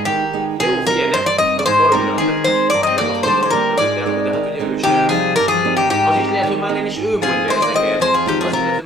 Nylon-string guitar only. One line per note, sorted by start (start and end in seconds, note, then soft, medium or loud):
0.00 0.23 G#3 medium
0.00 0.23 B3 soft
0.00 0.23 D#4 medium
0.07 0.58 D#3 medium
0.33 0.54 G#3 medium
0.33 0.55 B3 medium
0.33 0.55 D#4 medium
0.60 1.12 C3 medium
0.86 1.29 G3 soft
0.86 1.29 C4 soft
0.86 1.29 D#4 medium
1.14 1.65 G2 medium
1.40 1.61 G3 medium
1.40 1.61 C4 medium
1.40 1.62 D#4 medium
1.66 2.18 G#2 medium
1.93 2.35 G#3 medium
1.93 2.36 C4 soft
1.93 2.36 D#4 medium
2.20 2.71 D#3 medium
2.46 2.67 G#3 soft
2.46 2.68 C4 soft
2.46 2.68 D#4 medium
2.73 3.25 G2 medium
3.00 3.42 G3 medium
3.00 3.42 A#3 soft
3.00 3.42 D4 medium
3.26 3.77 D3 medium
3.52 3.74 G3 medium
3.52 3.74 A#3 soft
3.52 3.74 D4 medium
3.79 4.30 G#2 medium
4.06 4.48 G#3 medium
4.06 4.48 C4 soft
4.06 4.49 D#4 medium
4.33 4.84 D#3 medium
4.59 4.80 G#3 medium
4.59 4.81 C4 medium
4.59 4.81 D#4 medium
4.86 5.36 C3 medium
5.11 5.53 G3 soft
5.11 5.54 C4 soft
5.11 5.54 D#4 medium
5.39 5.89 G2 medium
5.65 5.85 G3 medium
5.65 5.86 C4 medium
5.65 5.86 D#4 medium
5.91 6.42 G#2 medium
6.16 6.58 G#3 medium
6.16 6.59 C4 soft
6.16 6.59 D#4 medium
6.43 6.94 D#3 medium
6.69 6.90 G#3 medium
6.69 6.90 C4 soft
6.69 6.90 D#4 medium
6.96 7.47 G#2 medium
7.22 7.63 G#3 soft
7.22 7.64 C4 soft
7.22 7.64 F4 medium
7.48 7.99 D#3 medium
7.74 7.95 G#3 soft
7.74 7.95 C4 soft
7.74 7.95 F4 medium
8.00 8.51 F2 medium
8.26 8.68 G#3 soft
8.26 8.68 C4 soft
8.26 8.68 F4 medium
8.52 8.81 C3 medium
8.78 8.81 G#3 medium